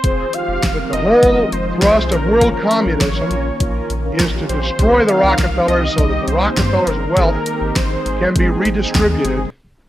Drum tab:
HH |xxxxxxxx|xxxxxxxx|xxxxxxxx|xxxxxxxx|
SD |--o---o-|--o---o-|--o---o-|--o---o-|
BD |o-o-o-o-|o-o-o-o-|o-o-o-o-|o-o-o-o-|